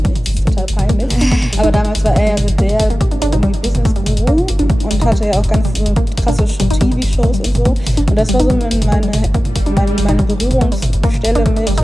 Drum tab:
HH |xxoxxxoxxxoxxxox|xxoxxxoxxxoxxxox|xxoxxxoxxxoxxxox|xxoxxxoxxxoxxxox|
T2 |-o--o--o--o--o--|o--o--o--o--o--o|o--o--o--o--o--o|--o--o--o--o--o-|
BD |o---o---o---o---|o---o---o-o-o---|o---o---o---o---|o---o---o-o-o---|

HH |xxoxxxoxxxoxxxox|xxoxxxoxxxoxxxox|xxoxxxoxxxoxxxox|
T2 |-o--o--o--o--o--|o--o--o--o--o--o|o--o--o--o--o--o|
BD |o---o---o---o---|o---o---o-o-o---|o---o---o---o---|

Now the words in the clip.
finde ich das total peinlich. Aber damals war er ja so der irgendwie Business-Guru und hatte ja auch ganz so krasse TV-Shows und so. Und das war so meine, meine, meine Berührungsstelle mit